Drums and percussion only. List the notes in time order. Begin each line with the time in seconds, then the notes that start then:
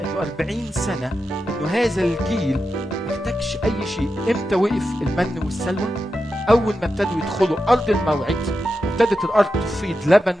0.04 bombo rim, high conga, short guiro
0.22 bombo rim, low conga, short guiro
0.40 bombo rim, long guiro
0.76 bombo low, bombo rim, high conga, low conga, short guiro
0.93 bombo rim, short guiro
1.11 bombo low, bombo rim, long guiro
1.47 bombo rim, high conga, short guiro
1.65 bombo rim, short guiro
1.83 bombo rim, long guiro
2.19 bombo low, bombo rim, high conga, short guiro
2.37 bombo rim, short guiro
2.55 bombo low, bombo rim, long guiro
2.91 bombo rim, high conga, short guiro
3.09 bombo rim, high conga, short guiro
3.27 bombo rim, long guiro
3.63 bombo low, bombo rim, high conga, low conga, short guiro
3.81 bombo rim, short guiro
3.99 bombo low, bombo rim, long guiro
4.35 bombo rim, high conga, short guiro
4.53 bombo rim, short guiro
4.71 bombo rim, long guiro
5.06 bombo low, bombo rim, high conga, short guiro
5.24 bombo rim, short guiro
5.42 bombo low, bombo rim, long guiro
5.77 bombo rim, high conga, short guiro
5.96 bombo rim, high conga, low conga, short guiro
6.13 bombo rim, long guiro
6.49 bombo low, bombo rim, high conga, low conga, short guiro
6.67 bombo rim, short guiro
6.85 bombo low, bombo rim, long guiro
7.21 bombo rim, high conga, short guiro
7.39 bombo rim, short guiro
7.57 bombo rim, long guiro
7.93 bombo low, bombo rim, high conga, short guiro
8.11 bombo rim, short guiro
8.29 bombo low, high conga, long guiro
8.47 bombo low, high conga, long guiro
8.83 bombo low, high conga, long guiro
9.54 bombo low, high conga, long guiro
9.72 bombo low, high conga, long guiro
10.08 bombo rim, high conga, short guiro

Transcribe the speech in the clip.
إنه أربعين سنة إنه هذا الجيل ما احتاجش أي شيء. إمتى وقف المن والسلوى؟ أول ما ابتدوا يدخلوا أرض الموعد وابتدت الأرض تفيض لبن